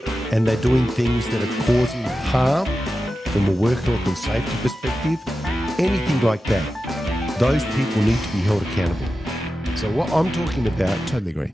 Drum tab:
CC |----------------|x---------------|----------------|----------------|
HH |o---o---o-------|----o---o---o---|o---o---o---o---|o---o---o---o---|
SD |o---o---o---oooo|o---o---o---o---|o---o---o---o---|o---o---o---o---|
BD |o-----o---o-----|o-----o---o-----|o-----o---o-----|o-----o---o-----|

CC |----------------|x---x---x---x---|x---x---x---x---|
HH |o---o---o-------|----------------|----------------|
SD |o---o---o---oooo|----o-------o---|----o-------o---|
BD |o-----o---o-----|o-------o-o-----|o-------o-o-----|